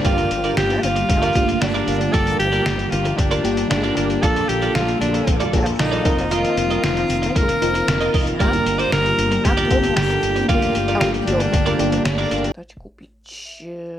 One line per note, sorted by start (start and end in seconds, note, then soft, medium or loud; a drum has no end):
0.05 0.24 G1 medium
0.05 0.80 G2 medium
0.05 6.01 D3 medium
0.05 4.18 G3 medium
0.05 8.36 A#3 medium
0.05 0.80 A#3 medium
0.05 0.80 D4 medium
0.05 0.29 F4 medium
0.05 2.12 F4 medium
0.05 0.54 F4 medium
0.05 0.80 F4 medium
0.05 0.80 G4 medium
0.05 0.29 A#4 medium
0.05 0.29 D5 medium
0.05 kick loud
0.05 closed hi-hat medium
0.18 closed hi-hat soft
0.31 0.50 G1 medium
0.31 muted clean electric guitar stroke soft
0.31 closed hi-hat medium
0.44 0.56 F4 soft
0.44 0.56 A#4 soft
0.44 0.56 D5 medium
0.44 closed hi-hat soft
0.57 0.76 G1 medium
0.57 0.84 G4 medium
0.57 muted clean electric guitar stroke soft
0.57 snare loud
0.57 closed hi-hat medium
0.70 muted clean electric guitar stroke soft
0.70 closed hi-hat soft
0.83 1.02 G1 medium
0.83 1.62 F4 medium
0.83 closed hi-hat medium
0.96 muted clean electric guitar stroke soft
0.96 closed hi-hat medium
1.09 1.28 G1 loud
1.09 muted clean electric guitar stroke soft
1.09 kick medium
1.09 closed hi-hat medium
1.22 1.34 F4 medium
1.22 1.34 A#4 medium
1.22 1.34 D5 medium
1.22 closed hi-hat medium
1.35 1.54 G1 medium
1.35 1.42 A3 medium
1.35 1.92 D4 medium
1.35 1.92 F4 medium
1.35 1.92 G4 medium
1.35 muted clean electric guitar stroke soft
1.35 kick medium
1.35 closed hi-hat medium
1.41 1.94 A#3 medium
1.48 muted clean electric guitar stroke soft
1.48 closed hi-hat medium
1.61 1.80 G1 medium
1.61 2.14 D4 medium
1.61 muted clean electric guitar stroke soft
1.61 snare medium
1.61 closed hi-hat medium
1.74 1.86 F4 medium
1.74 1.86 A#4 medium
1.74 1.87 D5 medium
1.74 closed hi-hat soft
1.87 2.06 G1 medium
1.87 2.04 F4 medium
1.87 2.00 A#4 medium
1.87 1.99 D5 medium
1.87 closed hi-hat medium
2.00 muted clean electric guitar stroke soft
2.00 closed hi-hat soft
2.13 2.33 G1 loud
2.13 2.88 G2 medium
2.13 2.88 A#3 medium
2.13 2.88 D4 medium
2.13 2.37 F4 medium
2.13 2.88 F4 medium
2.13 2.89 G4 medium
2.13 4.21 G4 medium
2.13 2.39 A4 loud
2.13 2.38 A#4 medium
2.13 2.38 D5 medium
2.13 kick loud
2.13 closed hi-hat medium
2.27 closed hi-hat soft
2.39 2.59 G1 medium
2.39 2.93 G4 loud
2.39 muted clean electric guitar stroke soft
2.39 closed hi-hat medium
2.52 2.64 F4 medium
2.52 2.65 A#4 medium
2.52 2.65 D5 medium
2.52 closed hi-hat soft
2.66 2.85 G1 medium
2.66 muted clean electric guitar stroke soft
2.66 snare loud
2.66 closed hi-hat medium
2.78 muted clean electric guitar stroke soft
2.78 closed hi-hat soft
2.91 3.11 G1 loud
2.91 3.19 F4 medium
2.91 closed hi-hat medium
3.05 muted clean electric guitar stroke soft
3.05 closed hi-hat medium
3.17 3.37 G1 loud
3.17 3.69 D4 medium
3.17 muted clean electric guitar stroke soft
3.17 kick medium
3.17 closed hi-hat medium
3.31 3.43 F4 medium
3.31 3.43 A#4 medium
3.31 3.43 D5 medium
3.31 closed hi-hat medium
3.44 3.63 G1 medium
3.44 4.00 A#3 medium
3.44 4.00 D4 medium
3.44 4.00 F4 medium
3.44 4.00 G4 medium
3.44 muted clean electric guitar stroke soft
3.44 closed hi-hat medium
3.57 muted clean electric guitar stroke soft
3.57 closed hi-hat medium
3.70 3.89 G1 medium
3.70 4.24 D4 medium
3.70 muted clean electric guitar stroke soft
3.70 snare medium
3.70 closed hi-hat medium
3.83 3.95 F4 medium
3.83 3.96 A#4 medium
3.83 3.96 D5 medium
3.83 closed hi-hat soft
3.97 4.16 G1 medium
3.97 4.13 F4 medium
3.97 4.09 A#4 medium
3.97 4.08 D5 medium
3.97 closed hi-hat medium
4.10 muted clean electric guitar stroke soft
4.10 closed hi-hat soft
4.22 4.41 A#1 loud
4.22 4.97 A#2 medium
4.22 4.97 A#3 medium
4.22 4.97 D4 medium
4.22 10.44 F4 medium
4.22 4.46 F4 medium
4.22 4.97 F4 medium
4.22 6.03 A4 medium
4.22 4.50 A4 medium
4.22 4.47 A4 medium
4.22 4.98 A4 medium
4.22 4.47 D5 medium
4.22 kick loud
4.22 closed hi-hat medium
4.36 closed hi-hat medium
4.49 4.68 A#1 medium
4.49 4.77 G4 medium
4.49 muted clean electric guitar stroke soft
4.49 closed hi-hat medium
4.62 4.74 F4 soft
4.62 4.74 A4 medium
4.62 4.75 D5 medium
4.62 closed hi-hat soft
4.75 4.94 A#1 medium
4.75 5.00 F4 medium
4.75 snare loud
4.75 closed hi-hat medium
4.88 muted clean electric guitar stroke soft
4.88 closed hi-hat soft
5.01 5.20 A#1 medium
5.01 5.49 D4 medium
5.01 closed hi-hat medium
5.14 muted clean electric guitar stroke medium
5.14 closed hi-hat medium
5.27 5.46 A#1 medium
5.27 muted clean electric guitar stroke soft
5.27 kick medium
5.27 closed hi-hat medium
5.40 5.52 F4 medium
5.40 5.52 A4 medium
5.40 5.53 D5 medium
5.40 closed hi-hat medium
5.53 5.72 A#1 medium
5.53 6.05 A#3 medium
5.53 6.05 D4 medium
5.53 6.04 F4 medium
5.53 5.60 G#4 medium
5.53 muted clean electric guitar stroke soft
5.53 kick medium
5.53 closed hi-hat medium
5.60 6.09 A4 medium
5.66 muted clean electric guitar stroke medium
5.66 closed hi-hat medium
5.79 5.98 A#1 medium
5.79 6.34 D#4 medium
5.79 muted clean electric guitar stroke soft
5.79 snare medium
5.79 closed hi-hat medium
5.92 6.04 F4 medium
5.92 6.05 A4 medium
5.92 6.06 D5 medium
5.92 closed hi-hat soft
6.05 6.43 F1 medium
6.05 8.37 D#3 medium
6.05 8.37 C4 medium
6.05 6.88 C4 medium
6.05 6.89 D#4 medium
6.05 6.22 F4 medium
6.05 6.89 F4 medium
6.05 6.18 A#4 medium
6.05 6.89 A#4 medium
6.05 6.17 D#5 medium
6.05 kick medium
6.05 closed hi-hat medium
6.18 muted clean electric guitar stroke soft
6.18 closed hi-hat soft
6.31 6.55 F4 medium
6.31 6.84 F4 medium
6.31 6.55 A#4 medium
6.31 6.56 D#5 medium
6.31 closed hi-hat medium
6.45 closed hi-hat soft
6.57 6.76 F1 medium
6.57 muted clean electric guitar stroke soft
6.57 closed hi-hat medium
6.70 6.82 F4 soft
6.70 6.82 A#4 medium
6.70 6.83 D#5 medium
6.70 closed hi-hat soft
6.83 7.02 F1 medium
6.83 7.39 F4 medium
6.83 muted clean electric guitar stroke soft
6.83 snare loud
6.83 closed hi-hat medium
6.96 muted clean electric guitar stroke soft
6.96 closed hi-hat soft
7.10 7.28 F1 medium
7.10 closed hi-hat medium
7.22 muted clean electric guitar stroke soft
7.22 closed hi-hat medium
7.35 7.55 F1 medium
7.35 8.15 A#4 medium
7.35 muted clean electric guitar stroke soft
7.35 kick medium
7.35 closed hi-hat medium
7.48 muted clean electric guitar stroke soft
7.48 closed hi-hat medium
7.61 7.80 F1 medium
7.61 8.18 C4 medium
7.61 8.18 D#4 medium
7.61 8.18 F4 medium
7.61 8.18 A#4 medium
7.61 closed hi-hat medium
7.74 muted clean electric guitar stroke medium
7.74 closed hi-hat medium
7.88 8.07 F1 medium
7.88 muted clean electric guitar stroke soft
7.88 snare medium
7.88 closed hi-hat medium
8.01 8.12 F4 medium
8.01 8.13 A#4 medium
8.01 8.13 D#5 medium
8.01 closed hi-hat soft
8.13 8.33 F1 medium
8.13 8.30 F4 medium
8.13 8.26 A#4 medium
8.13 8.25 D#5 medium
8.13 kick medium
8.13 open hi-hat medium
8.27 muted clean electric guitar stroke soft
8.27 closed hi-hat soft
8.39 8.59 G1 loud
8.39 9.14 G2 medium
8.39 12.52 D3 medium
8.39 12.52 G3 medium
8.39 9.14 A#3 medium
8.39 12.52 A#3 medium
8.39 9.15 D4 medium
8.39 8.64 F4 medium
8.39 9.15 F4 medium
8.39 9.15 G4 medium
8.39 8.64 A#4 medium
8.39 8.81 A#4 loud
8.39 8.64 D5 medium
8.39 kick loud
8.39 closed hi-hat medium
8.53 closed hi-hat soft
8.66 8.85 G1 medium
8.66 muted clean electric guitar stroke soft
8.66 closed hi-hat medium
8.78 8.91 F4 soft
8.78 8.91 A#4 medium
8.78 8.92 C5 loud
8.78 8.92 D5 medium
8.78 closed hi-hat soft
8.92 9.11 G1 medium
8.92 9.46 A#4 loud
8.92 muted clean electric guitar stroke soft
8.92 snare medium
8.92 closed hi-hat medium
9.05 muted clean electric guitar stroke soft
9.05 closed hi-hat soft
9.18 9.37 G1 medium
9.18 closed hi-hat medium
9.31 muted clean electric guitar stroke soft
9.31 closed hi-hat medium
9.44 9.63 G1 medium
9.44 9.96 G4 medium
9.44 muted clean electric guitar stroke soft
9.44 kick medium
9.44 closed hi-hat medium
9.57 9.69 F4 medium
9.57 9.69 A#4 medium
9.57 9.70 D5 medium
9.57 closed hi-hat medium
9.70 9.89 G1 medium
9.70 10.26 A#3 medium
9.70 10.26 D4 medium
9.70 10.27 F4 medium
9.70 10.27 A4 medium
9.70 muted clean electric guitar stroke soft
9.70 kick medium
9.70 closed hi-hat medium
9.83 muted clean electric guitar stroke soft
9.83 closed hi-hat medium
9.96 10.15 G1 medium
9.96 10.45 G4 medium
9.96 muted clean electric guitar stroke soft
9.96 snare loud
9.96 closed hi-hat medium
10.09 muted clean electric guitar stroke soft
10.09 closed hi-hat soft
10.23 10.41 G1 medium
10.23 closed hi-hat medium
10.36 muted clean electric guitar stroke soft
10.36 closed hi-hat soft
10.48 10.68 G1 loud
10.48 11.23 G2 medium
10.48 10.55 A3 medium
10.48 11.23 D4 medium
10.48 10.97 F4 medium
10.48 10.73 F4 medium
10.48 11.24 F4 medium
10.48 12.52 G4 medium
10.48 11.24 G4 medium
10.48 10.73 A#4 medium
10.48 10.73 D5 medium
10.48 kick loud
10.48 closed hi-hat medium
10.55 11.26 A#3 medium
10.62 closed hi-hat soft
10.75 10.94 G1 medium
10.75 muted clean electric guitar stroke soft
10.75 closed hi-hat medium
10.88 11.00 F4 soft
10.88 11.00 A#4 medium
10.88 11.00 D5 medium
10.88 closed hi-hat soft
11.00 11.20 G1 medium
11.00 11.12 F4 medium
11.00 muted clean electric guitar stroke soft
11.00 snare medium
11.00 closed hi-hat medium
11.14 muted clean electric guitar stroke soft
11.14 closed hi-hat soft
11.26 11.46 G1 loud
11.26 12.01 D4 medium
11.26 closed hi-hat medium
11.40 muted clean electric guitar stroke medium
11.40 closed hi-hat medium
11.53 11.72 G1 loud
11.53 muted clean electric guitar stroke soft
11.53 kick medium
11.53 closed hi-hat medium
11.66 11.78 F4 medium
11.66 11.78 A#4 medium
11.66 11.79 D5 medium
11.66 closed hi-hat soft
11.79 11.98 G1 medium
11.79 12.35 A#3 medium
11.79 12.35 D4 medium
11.79 12.35 F4 medium
11.79 12.35 G4 medium
11.79 closed hi-hat medium
11.92 muted clean electric guitar stroke soft
11.92 closed hi-hat medium
12.04 12.24 G1 medium
12.04 12.52 D4 medium
12.04 muted clean electric guitar stroke soft
12.04 snare medium
12.04 closed hi-hat medium
12.18 12.30 F4 medium
12.18 12.30 A#4 medium
12.18 12.31 D5 medium
12.18 closed hi-hat soft
12.31 12.50 G1 medium
12.31 12.48 F4 medium
12.31 12.44 A#4 medium
12.31 12.43 D5 medium
12.31 closed hi-hat medium
12.44 muted clean electric guitar stroke soft
12.44 closed hi-hat soft